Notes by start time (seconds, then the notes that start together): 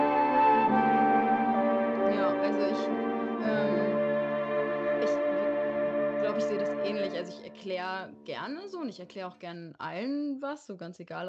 Already playing: D2 D3 C4 D4 A4 A5
0.29 C4 A4
0.68 D2 D3 A#3 G4 G5
1.10 A#3 G4
1.53 D3 D4 D5
1.97 A#3 G4
2.42 D3 D4
2.90 A#3 G4
3.42 D2 D3 A3 F4 D5
3.52 D3
3.58 A3
3.64 D4
3.72 F4
3.79 D5